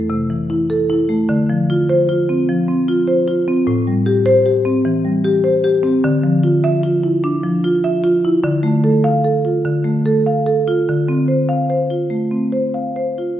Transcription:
marimba
Already playing: A3
0.10 C3
0.30 E3
0.50 E4
0.70 A4
0.90 E4
1.09 A3
1.29 D3
1.50 F3
1.70 F4
1.89 C5
2.09 F4
2.29 C4
2.49 F3
2.68 C4
2.88 F4
3.08 C5
3.28 F4
3.48 C4
3.67 A2
3.87 G3
4.06 G4
4.26 C5
4.46 G4
4.65 C4
4.85 E3
5.05 G3
5.24 G4
5.44 C5
5.64 G4
5.83 C4
6.04 D3
6.24 F3
6.43 F4
6.64 E5
6.83 F4
7.04 E4
7.24 D4
7.44 F3
7.64 F4
7.84 E5
8.04 F4
8.25 E4
8.44 D3
8.63 A3
8.84 A4
9.04 F5
9.24 A4
9.45 F4
9.65 D3
9.84 A3
10.06 A4
10.26 F5
10.46 A4
10.68 F4
10.89 D3
11.09 C4
11.28 C5
11.49 F5
11.70 C5
11.90 F4
12.10 A3
12.31 C4
12.52 C5
12.74 F5
12.96 C5
13.18 F4

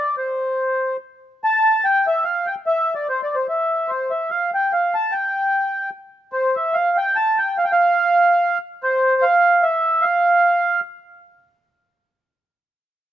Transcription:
accordion
Already playing: D5
0.17 C5
1.44 A5
1.84 G5
2.07 E5
2.24 F5
2.47 G5
2.67 E5
2.95 D5
3.09 C5
3.23 D5
3.35 C5
3.49 E5
3.88 C5
4.10 E5
4.30 F5
4.54 G5
4.73 F5
4.94 A5
5.12 G5
6.33 C5
6.56 E5
6.74 F5
6.97 G5
7.16 A5
7.38 G5
7.58 F5
7.64 G5
7.72 F5
8.83 C5
9.22 F5
9.63 E5
10.02 F5

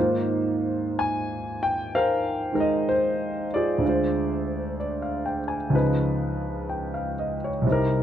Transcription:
grand piano
Already playing: G#2 D#3 A#3 F4 C5 D#5
0.99 G#5
1.63 G5
1.95 A#4 C5 F5
2.52 D#3 G#3 D#4 A#4
2.60 D#5
2.89 C5
3.54 F4 G#4 D5
3.78 D2 D3
3.84 G#3 F4
3.89 C5
4.80 D5
5.02 F5
5.26 G5
5.48 G#5
5.70 C#2 C#3 F3
5.74 D#4 B4
6.69 G5
6.94 F5
7.19 D#5
7.44 C#5
7.61 C2 C3
7.67 G3 D#4
7.72 A#4

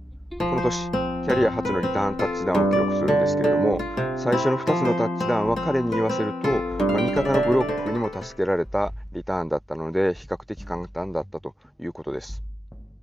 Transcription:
kora
0.40 F3
0.58 C5
0.93 C4
1.29 C4
1.65 B4
1.83 C4
2.19 F4 A4
2.55 G2
2.73 D5
3.08 D3
3.44 D3
3.79 F4
3.97 C3
4.32 C4 E4
4.67 F3
4.85 C5
5.20 C4
5.56 C4
5.92 B4
6.09 C4
6.44 F4 A4
6.80 G2
6.89 F5
6.98 G5
7.08 F5
7.16 E5
7.25 D5
7.34 D3 E5
7.43 F5
7.52 E5
7.60 D5
7.69 D3 C5
7.78 B4
7.86 A4
7.95 G4
8.04 A4
8.13 B4
8.21 C3 A4
8.30 G4
8.38 F4
8.48 E4
8.56 C4 F4
8.65 G4
8.75 F4
8.84 E4

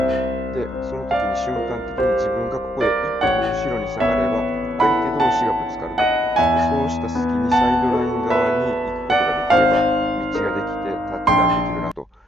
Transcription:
grand piano
Already playing: C2 C5 E5
0.72 C4
1.11 D5 F5
1.56 F4 A#4
1.98 G4 C5
2.81 A#4 D5
3.21 A1 C#5 F#5
4.00 B3 C#5 E5
4.80 E4 A4 F#5 B5
5.20 F#5 A5
5.98 D#5 F#5
6.36 E2 E5 G#5
7.15 B3
7.52 F#5 A5
7.92 F#4 A4
8.30 B4 E5
9.10 D5 F#5
9.50 G#1 C5 F5
10.34 D#4 A#4
11.27 A#1 G5 C6

